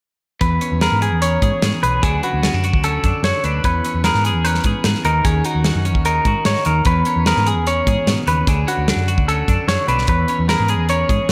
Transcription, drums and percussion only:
0.41 kick, closed hi-hat
0.61 closed hi-hat
0.81 snare, closed hi-hat
1.02 closed hi-hat
1.22 closed hi-hat
1.42 kick, closed hi-hat
1.62 snare, closed hi-hat
1.83 closed hi-hat
2.03 kick, closed hi-hat
2.23 closed hi-hat
2.43 snare, closed hi-hat
2.64 closed hi-hat
2.73 kick
2.84 closed hi-hat
3.04 kick, closed hi-hat
3.24 snare, closed hi-hat
3.44 closed hi-hat
3.64 kick, closed hi-hat
3.85 closed hi-hat
4.04 snare, closed hi-hat
4.14 snare
4.25 closed hi-hat
4.45 closed hi-hat
4.55 snare
4.64 kick, closed hi-hat
4.84 snare, closed hi-hat
4.95 snare
5.05 closed hi-hat
5.25 kick, closed hi-hat
5.44 closed hi-hat
5.64 snare, closed hi-hat
5.85 closed hi-hat
5.95 kick
6.05 closed hi-hat
6.25 kick, closed hi-hat
6.45 snare, closed hi-hat
6.56 snare
6.65 closed hi-hat
6.85 kick, closed hi-hat
7.05 closed hi-hat
7.26 snare, closed hi-hat
7.36 snare
7.46 closed hi-hat
7.67 closed hi-hat
7.87 kick, closed hi-hat
8.07 snare, closed hi-hat
8.27 closed hi-hat
8.47 kick, closed hi-hat
8.68 closed hi-hat
8.88 snare, closed hi-hat
9.08 closed hi-hat
9.18 kick
9.29 closed hi-hat
9.48 kick, closed hi-hat
9.69 snare, closed hi-hat
9.88 closed hi-hat
9.98 snare
10.07 kick, closed hi-hat
10.28 closed hi-hat
10.49 snare, closed hi-hat
10.68 closed hi-hat
10.89 closed hi-hat
11.09 kick, closed hi-hat

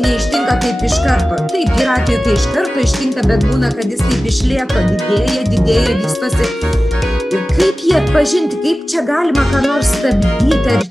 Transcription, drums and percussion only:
0.04 kick, closed hi-hat
0.22 closed hi-hat
0.32 closed hi-hat
0.51 kick, closed hi-hat
0.62 snare, clap, closed hi-hat
0.79 closed hi-hat
0.91 kick, closed hi-hat
1.08 kick, closed hi-hat
1.20 closed hi-hat
1.38 closed hi-hat
1.49 closed hi-hat
1.67 kick, closed hi-hat
1.78 snare, clap, closed hi-hat
1.95 closed hi-hat
2.07 kick, closed hi-hat
2.25 closed hi-hat
2.36 kick, closed hi-hat
2.54 closed hi-hat
2.65 closed hi-hat
2.83 kick, closed hi-hat
2.94 snare, clap, closed hi-hat
3.12 closed hi-hat
3.23 kick, closed hi-hat
3.41 kick, closed hi-hat
3.52 closed hi-hat
3.71 closed hi-hat
3.82 closed hi-hat
3.99 kick, closed hi-hat
4.11 snare, clap, closed hi-hat
4.29 kick, closed hi-hat
4.40 kick, closed hi-hat
4.59 closed hi-hat
4.70 kick, closed hi-hat
4.88 closed hi-hat
4.99 closed hi-hat
5.17 kick, closed hi-hat
5.28 snare, clap, closed hi-hat
5.46 closed hi-hat
5.57 kick, closed hi-hat
5.74 kick, closed hi-hat
5.86 closed hi-hat
6.04 closed hi-hat
6.15 closed hi-hat
6.33 kick, closed hi-hat
6.44 snare, clap, closed hi-hat
6.61 closed hi-hat
6.73 kick, closed hi-hat
6.91 closed hi-hat
7.02 kick, closed hi-hat
7.20 closed hi-hat
7.31 closed hi-hat
7.49 kick, closed hi-hat
7.60 snare, clap, closed hi-hat
7.78 closed hi-hat
7.89 open hi-hat
8.07 kick, closed hi-hat
9.35 kick, closed hi-hat, crash
9.53 closed hi-hat
9.64 closed hi-hat
9.82 kick, closed hi-hat
9.93 snare, clap, closed hi-hat
10.11 closed hi-hat
10.22 kick, closed hi-hat
10.40 kick, closed hi-hat
10.52 closed hi-hat
10.70 closed hi-hat

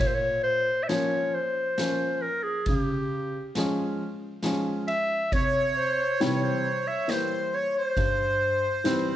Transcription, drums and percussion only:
0.00 kick, ride
0.89 snare, ride
1.78 snare, ride
2.66 kick, ride
3.55 snare, ride
4.43 snare, ride
4.88 ride
5.32 kick, ride
6.21 snare, ride
7.09 snare, ride
7.97 kick, ride
8.85 snare, ride

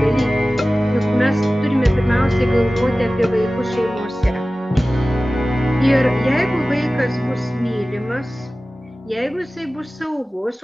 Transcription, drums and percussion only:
0.19 closed hi-hat
0.58 cross-stick, closed hi-hat
1.01 closed hi-hat
1.43 closed hi-hat
1.85 kick, closed hi-hat
2.31 closed hi-hat
2.76 closed hi-hat
3.23 cross-stick, closed hi-hat
3.73 cross-stick, closed hi-hat
4.23 kick, closed hi-hat
4.77 kick, snare, crash

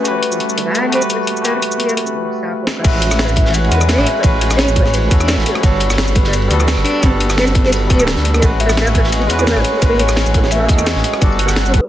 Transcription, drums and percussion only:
0.05 closed hi-hat, cabasa
0.23 closed hi-hat
0.32 cabasa
0.40 closed hi-hat
0.49 cabasa
0.58 closed hi-hat
0.75 closed hi-hat, cabasa
0.92 closed hi-hat
1.02 cabasa
1.10 closed hi-hat, cabasa
1.27 closed hi-hat
1.37 cabasa
1.45 closed hi-hat, cabasa
1.62 closed hi-hat, cabasa
1.72 cabasa
1.80 closed hi-hat
1.89 cabasa
1.97 closed hi-hat
2.07 cabasa
2.67 snare
2.84 kick, closed hi-hat, crash, ride, cabasa
3.02 closed hi-hat, ride
3.11 cross-stick, snare, cabasa
3.19 snare, closed hi-hat, ride
3.29 cabasa
3.36 kick, closed hi-hat, ride
3.45 snare
3.54 closed hi-hat, ride, cabasa
3.64 ride
3.72 closed hi-hat, ride, cabasa
3.81 cross-stick, cabasa
3.89 snare, closed hi-hat, ride, cabasa
3.98 cross-stick, snare
4.06 closed hi-hat, ride
4.23 kick, closed hi-hat, ride, cabasa
4.41 closed hi-hat, ride
4.49 cross-stick, snare, cabasa
4.58 snare, closed hi-hat, ride
4.68 cabasa
4.76 kick, closed hi-hat, ride
4.86 snare
4.94 closed hi-hat, ride, cabasa
5.11 kick, closed hi-hat, ride, cabasa
5.20 cross-stick, cabasa
5.28 snare, closed hi-hat, ride, cabasa
5.38 snare
5.46 closed hi-hat, ride
5.55 cross-stick, ride
5.63 kick, closed hi-hat, ride, cabasa
5.80 closed hi-hat, ride
5.90 cross-stick, snare, cabasa
5.98 snare, closed hi-hat, ride
6.08 cabasa
6.15 kick, closed hi-hat, ride
6.24 snare
6.33 closed hi-hat, ride, cabasa
6.42 ride
6.51 closed hi-hat, ride, cabasa
6.60 cross-stick, cabasa
6.68 snare, closed hi-hat, ride, cabasa
6.77 cross-stick, snare
6.84 closed hi-hat, ride
7.03 kick, closed hi-hat, ride, cabasa
7.20 closed hi-hat, ride
7.29 cross-stick, snare, cabasa
7.37 snare, closed hi-hat, ride
7.47 cabasa
7.55 kick, closed hi-hat, ride
7.65 snare
7.72 closed hi-hat, ride, cabasa
7.90 kick, closed hi-hat, ride, cabasa
7.99 cross-stick, cabasa
8.07 snare, closed hi-hat, ride, cabasa
8.17 snare
8.25 closed hi-hat, ride
8.34 cross-stick, cabasa
8.42 kick, closed hi-hat, ride, cabasa
8.60 closed hi-hat, ride
8.69 cross-stick, snare, cabasa
8.77 snare, closed hi-hat, ride
8.87 cabasa
8.95 kick, closed hi-hat, ride
9.04 snare
9.12 closed hi-hat, ride, cabasa
9.21 ride
9.30 closed hi-hat, ride, cabasa
9.39 cross-stick, cabasa
9.47 snare, closed hi-hat, ride, cabasa
9.56 cross-stick, snare
9.64 closed hi-hat, ride
9.82 kick, closed hi-hat, ride, cabasa
9.99 closed hi-hat, ride
10.09 cross-stick, snare, cabasa
10.16 snare, closed hi-hat, ride
10.26 cabasa
10.34 kick, closed hi-hat, ride
10.44 snare
10.51 closed hi-hat, ride, cabasa
10.68 kick, closed hi-hat, ride, cabasa
10.79 cross-stick, cabasa
10.86 snare, closed hi-hat, ride, cabasa
10.96 snare
11.04 closed hi-hat, ride
11.13 cross-stick, ride
11.22 kick, closed hi-hat, ride, cabasa
11.39 closed hi-hat, ride
11.48 cross-stick, snare, cabasa
11.56 snare, closed hi-hat, ride
11.66 cabasa
11.74 kick, closed hi-hat, ride

